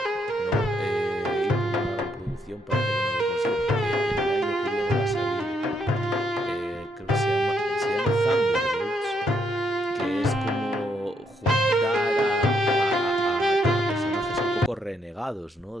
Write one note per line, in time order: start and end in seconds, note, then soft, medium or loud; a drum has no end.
0.00 0.27 C5 medium
0.05 0.31 G#4 medium
0.28 0.51 A#4 medium
0.28 0.53 A#4 medium
0.28 darbuka ka soft
0.52 1.25 G#4 medium
0.52 1.28 G#4 medium
0.52 frame drum loud
0.52 darbuka dum medium
1.02 darbuka ka soft
1.25 1.50 G4 medium
1.25 1.52 G4 medium
1.25 darbuka tek medium
1.25 frame drum medium
1.50 2.01 F4 medium
1.50 2.05 F4 medium
1.50 frame drum medium
1.50 darbuka dum medium
1.74 darbuka tek medium
1.74 frame drum medium
1.99 darbuka tek medium
1.99 frame drum medium
2.49 darbuka ka soft
2.71 3.21 C5 medium
2.71 3.20 C5 medium
2.71 frame drum medium
2.71 darbuka dum medium
2.84 darbuka ka soft
3.19 3.70 A#4 medium
3.19 3.69 A#4 medium
3.45 darbuka tek medium
3.45 frame drum medium
3.68 4.19 G#4 medium
3.68 4.16 G#4 medium
3.68 darbuka dum medium
3.68 frame drum medium
3.93 darbuka tek medium
3.93 frame drum medium
4.17 4.42 G4 medium
4.17 4.44 G4 medium
4.17 darbuka tek medium
4.17 frame drum medium
4.42 4.65 F4 medium
4.42 4.69 F4 medium
4.65 4.90 G#4 medium
4.65 4.93 G#4 medium
4.65 darbuka ka soft
4.90 5.15 G4 medium
4.90 darbuka dum medium
4.90 frame drum medium
5.03 darbuka ka soft
5.15 5.40 F4 medium
5.15 5.41 F4 medium
5.39 5.82 D#4 medium
5.39 5.90 D#4 medium
5.63 darbuka tek medium
5.63 frame drum medium
5.80 5.89 G4 medium
5.87 6.85 F4 medium
5.87 5.95 F4 medium
5.87 darbuka dum medium
5.87 frame drum medium
5.96 6.03 D#4 soft
6.03 6.82 F4 medium
6.12 darbuka tek medium
6.12 frame drum medium
6.36 darbuka tek medium
6.36 frame drum medium
6.85 darbuka ka soft
7.09 7.58 G4 medium
7.09 frame drum medium
7.09 darbuka dum medium
7.21 darbuka ka soft
7.57 8.00 G#4 medium
7.57 8.06 G#4 medium
7.82 darbuka tek medium
7.82 frame drum medium
7.99 8.07 C5 medium
8.05 8.56 A#4 loud
8.05 8.55 A#4 medium
8.05 darbuka dum medium
8.05 frame drum medium
8.30 darbuka tek medium
8.30 frame drum medium
8.54 8.75 C5 medium
8.54 9.21 C5 medium
8.54 darbuka tek medium
8.54 frame drum medium
8.73 8.82 A#4 medium
8.80 9.06 G#4 medium
9.03 9.28 G4 medium
9.03 darbuka ka soft
9.21 9.28 G4 medium
9.27 10.00 F4 medium
9.27 10.04 F4 medium
9.27 darbuka dum medium
9.27 frame drum medium
9.39 darbuka ka soft
9.51 darbuka ka soft
10.00 10.23 D4 medium
10.00 10.28 D4 medium
10.00 darbuka tek medium
10.00 frame drum medium
10.24 10.76 C4 medium
10.24 10.81 C4 medium
10.24 darbuka dum medium
10.24 frame drum medium
10.47 darbuka tek medium
10.47 frame drum medium
10.73 darbuka tek medium
10.73 frame drum medium
11.22 darbuka ka soft
11.46 11.69 C5 loud
11.46 11.70 C5 medium
11.46 11.74 C5 loud
11.46 frame drum medium
11.46 darbuka dum medium
11.70 11.95 A#4 medium
11.70 11.96 A#4 loud
11.94 12.46 G#4 medium
11.94 12.43 G#4 medium
11.94 12.18 G#4 medium
12.19 12.43 G#4 medium
12.19 darbuka tek medium
12.19 frame drum medium
12.43 12.93 G4 medium
12.43 12.92 G4 medium
12.43 12.94 G4 loud
12.43 darbuka dum medium
12.43 frame drum medium
12.67 darbuka tek medium
12.67 frame drum medium
12.91 13.63 F4 medium
12.91 13.40 F4 medium
12.91 13.17 F4 medium
12.91 darbuka tek medium
12.91 frame drum medium
13.18 13.39 F4 medium
13.40 13.65 G4 medium
13.40 13.63 G4 medium
13.64 13.87 F4 medium
13.64 13.90 F4 medium
13.64 darbuka dum medium
13.64 frame drum medium
13.88 14.13 D#4 medium
13.88 14.14 D#4 medium
14.12 14.66 F4 medium
14.12 14.65 F4 medium
14.12 14.20 F4 medium
14.23 14.29 F4 soft
14.30 14.36 F4 medium
14.37 14.43 F4 soft
14.37 darbuka tek medium
14.37 frame drum medium
14.45 14.51 F4 soft
14.52 14.58 F4 soft
14.60 14.65 F4 soft
14.60 frame drum medium
14.60 darbuka dum medium